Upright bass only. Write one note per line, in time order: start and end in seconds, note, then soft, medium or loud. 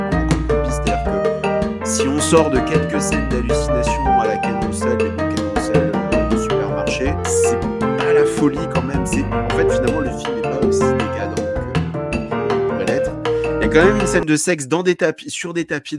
0.11 1.00 A#1 medium
1.05 1.58 D#2 medium
1.61 2.50 F2 medium
2.55 3.07 D#2 loud
3.11 3.99 A#1 medium
4.05 4.58 D#2 medium
4.61 5.50 F2 medium
5.55 6.08 D#2 medium
6.11 7.00 A#1 medium
7.06 7.58 F2 medium
7.62 8.50 A1 medium
8.56 8.91 D2 medium
8.93 9.11 G#1 medium
9.12 10.00 G1 medium
10.05 10.58 D2 medium
10.62 11.50 F2 medium
11.56 12.08 E2 medium
12.12 13.00 D#2 medium
13.06 13.58 A#1 medium
13.62 14.23 G#1 medium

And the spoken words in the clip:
encore plus bis. C'est-à-dire que si on sort de quelques scènes d'hallucination à la Ken Russell, mais bon, Ken Russell euh, de supermarché, c'est pas la folie quand même. C'est en fait finalement le film n'est pas aussi décadent que pour il pourrait l'être. Il y a quand même une scène de sexe dans des tapis sur des tapis